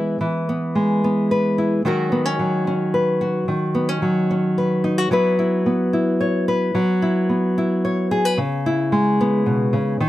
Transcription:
nylon-string guitar
Already playing: E3 G#3 B3 E4 B4
0.21 E3
0.49 B3
0.75 G#3
1.04 B3
1.31 B4
1.58 E4
1.85 D#3 F#3 C#4 F#4 A#4
2.12 B3
2.25 C#4
2.39 F#3
2.67 C#4
2.94 B4
3.21 F#4
3.48 D#3
3.75 B3
3.89 C#4
4.02 F#3
4.31 C#4
4.58 B4
4.84 D#4
4.98 F#4
5.11 F#3 B3 E4 B4
5.39 E4
5.66 B3
5.93 E4
6.21 C#5
6.48 B4
6.75 F#3
7.02 E4
7.29 B3
7.58 E4
7.85 C#5
8.11 G#4
8.25 B4
8.38 C#3
8.66 E4
8.92 G#3
9.21 B3
9.46 B2
9.73 C#3
10.00 D#3

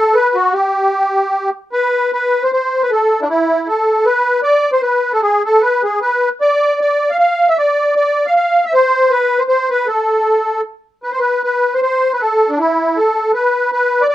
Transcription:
accordion
Already playing: A4
0.14 B4
0.35 F#4
0.53 G4
1.72 B4
2.13 B4
2.43 C5
2.52 C5
2.82 B4
2.91 A4
3.21 D4 E4
3.29 E4
3.68 A4
4.05 B4
4.43 D5
4.73 C5
4.82 B4
5.12 A4
5.22 G#4
5.45 A4
5.62 B4
5.84 G#4
6.02 B4
6.41 D5
6.81 D5
7.11 F5
7.19 F5
7.49 E5
7.58 D5
7.96 D5
8.26 F5
8.36 F5
8.65 E5
8.73 C5
9.11 B4
9.39 C5
9.48 C5
9.70 B4
9.87 A4
11.03 B4
11.12 C5
11.19 B4
11.44 B4
11.74 C5
11.82 C5
12.13 B4
12.21 A4
12.49 D4
12.59 E4
12.97 A4
13.34 B4
13.72 B4
14.01 D5
14.09 D5

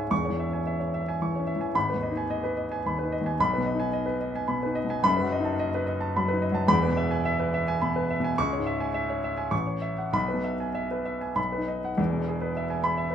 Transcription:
grand piano
Already playing: C#2 G#2 C#4 C#5 E5 C#6
0.00 G#5
0.10 E1 E2 C#6
0.25 C#5
0.29 E3
0.39 E5
0.50 C#4 G#5
0.67 E5
0.80 C#5
0.94 E5
1.09 G#5
1.22 E3 C#6
1.35 C#5
1.40 C#4
1.47 E5
1.56 E3
1.61 G#5
1.75 G#1 B5
1.90 B4
1.94 D#2
2.03 D#5
2.11 D#4
2.17 G#5
2.30 D#5
2.44 B4
2.57 D#5
2.72 G#5
2.86 D#2 B5
2.99 B4
3.03 D#4
3.12 D#5
3.21 D#2
3.26 G#5
3.40 B1 B5
3.53 B4
3.58 B2
3.66 D#5
3.75 D#4
3.80 G#5
3.93 D#5
4.06 B4
4.21 D#5
4.36 G#5
4.48 B2 B5
4.63 D#4 B4
4.75 D#5
4.85 B2
4.90 G#5
5.03 F#1 F#2 B5
5.17 B4
5.22 F#3
5.32 D#5
5.40 D#4
5.44 A5
5.59 D#5
5.74 B4
5.87 D#5
6.01 A5
6.16 F#3 B5
6.28 B4
6.32 D#4
6.42 D#5
6.52 F#3 A5
6.67 E1 E2 B5
6.83 B4
6.88 B2
6.97 E5
7.11 G#5
7.25 E5
7.39 B4
7.54 E5
7.68 G#5
7.82 B2 B5
7.96 B4
8.10 E5
8.20 B2
8.24 G#5
8.38 C#2 C#6
8.53 C#5
8.58 G#2
8.66 E5
8.80 G#5
8.94 E5
9.10 C#5
9.24 E5
9.38 G#5
9.51 A1 C#6
9.67 C#5
9.82 E5
9.98 F#5
10.13 B1 B5
10.29 B4
10.34 B2
10.44 E5
10.60 G#5
10.75 E5
10.91 B4
11.05 E5
11.21 G#5
11.35 B1 B5
11.52 B4
11.58 D#4
11.68 D#5
11.84 F#5
11.97 E1 E2
12.13 B2
12.28 G#4
12.41 B4
12.57 E5
12.70 G#5
12.84 B5
12.97 E5
13.11 B4

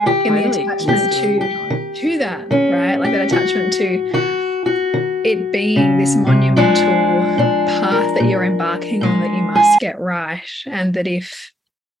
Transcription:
steel-string acoustic guitar
0.06 D#3 G4
0.88 D#3 G4
1.41 G4
1.70 D#3
2.51 D#3 C#4
3.05 G4
3.31 D#3 F#4
4.14 D#3 F#4
4.66 F#4
4.94 D#3
5.76 C#3
6.27 C3
6.56 A#2 F3 G#3 D4 G#4
7.38 A#2 D4
7.92 A#4
8.20 A#2
9.01 A#2 G#3
9.55 G#4

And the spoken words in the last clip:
in the attachment to to that right? Like that attachment to it being this monumental path that you're embarking on that you must get right and that if